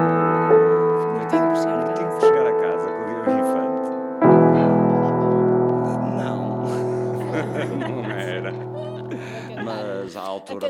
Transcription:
Already playing: E2 E3 A4
0.50 A4
1.33 E4
2.23 A4
3.26 C4
4.21 E1 B1 E3 G#3 B3 E4

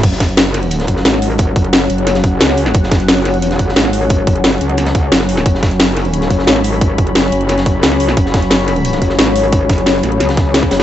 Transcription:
0.03 F#1 F#3 C#4 C#5 F#5, kick, closed hi-hat, crash
0.12 snare
0.20 kick, snare, closed hi-hat
0.29 closed hi-hat
0.37 snare, closed hi-hat
0.54 snare, closed hi-hat, open hi-hat
0.63 closed hi-hat
0.71 closed hi-hat
0.79 snare, closed hi-hat
0.87 F#1, kick, closed hi-hat
0.96 snare
1.05 G#1, snare, closed hi-hat
1.14 snare
1.22 closed hi-hat, open hi-hat
1.31 closed hi-hat
1.38 kick, closed hi-hat
1.56 F#1, kick, closed hi-hat
1.64 closed hi-hat
1.73 snare, closed hi-hat
1.90 F#1, closed hi-hat
1.98 closed hi-hat
2.07 snare, closed hi-hat
2.15 snare, closed hi-hat
2.24 kick, closed hi-hat
2.40 C#2, snare, closed hi-hat
2.49 snare
2.57 closed hi-hat, open hi-hat
2.66 snare
2.74 F#1, kick, closed hi-hat
2.83 snare
2.91 kick, snare, closed hi-hat
3.00 closed hi-hat
3.08 snare, closed hi-hat
3.25 snare, closed hi-hat, open hi-hat
3.34 F1, closed hi-hat
3.42 closed hi-hat
3.51 snare, closed hi-hat
3.59 F#1, kick, closed hi-hat
3.69 snare
3.76 G#1, snare, closed hi-hat
3.85 snare
3.93 closed hi-hat, open hi-hat
4.02 closed hi-hat
4.09 kick, closed hi-hat
4.27 F#1, kick, closed hi-hat
4.36 closed hi-hat
4.44 snare, closed hi-hat
4.61 C#2, closed hi-hat
4.69 closed hi-hat
4.77 snare, closed hi-hat
4.86 snare, closed hi-hat
4.95 kick, closed hi-hat
5.12 F#1, snare, closed hi-hat
5.20 snare
5.29 closed hi-hat, open hi-hat
5.37 snare
5.46 F#1 B5, kick, closed hi-hat
5.55 snare
5.63 kick, snare, closed hi-hat
5.71 closed hi-hat
5.80 snare, closed hi-hat
5.97 snare, closed hi-hat, open hi-hat
6.05 closed hi-hat
6.13 closed hi-hat
6.22 snare, closed hi-hat
6.30 F#1, kick, closed hi-hat
6.39 snare
6.47 G#1, snare, closed hi-hat
6.56 snare
6.64 closed hi-hat, open hi-hat
6.73 closed hi-hat
6.81 kick, closed hi-hat
6.98 F#1, kick, closed hi-hat
7.07 closed hi-hat
7.15 snare, closed hi-hat
7.32 F#1, closed hi-hat
7.41 closed hi-hat
7.49 snare, closed hi-hat
7.58 snare, closed hi-hat
7.66 kick, closed hi-hat
7.83 C#2, snare, closed hi-hat
7.91 snare
8.00 closed hi-hat, open hi-hat
8.09 snare
8.17 F#1, kick, closed hi-hat
8.26 snare
8.34 kick, snare, closed hi-hat
8.42 closed hi-hat
8.50 snare, closed hi-hat
8.68 snare, closed hi-hat, open hi-hat
8.76 closed hi-hat
8.85 closed hi-hat
8.92 snare, closed hi-hat
9.02 F#1, kick, closed hi-hat
9.09 snare
9.19 G#1, snare, closed hi-hat
9.27 snare
9.36 closed hi-hat, open hi-hat
9.43 closed hi-hat
9.52 kick, closed hi-hat
9.69 F#1, kick, snare, closed hi-hat
9.78 closed hi-hat
9.86 snare, closed hi-hat
10.03 A1, snare, closed hi-hat
10.12 closed hi-hat
10.20 C#2, snare, closed hi-hat
10.29 snare, closed hi-hat
10.37 kick, snare, closed hi-hat
10.54 snare, closed hi-hat
10.63 kick, snare
10.71 F#1, snare, closed hi-hat, open hi-hat
10.80 snare, closed hi-hat

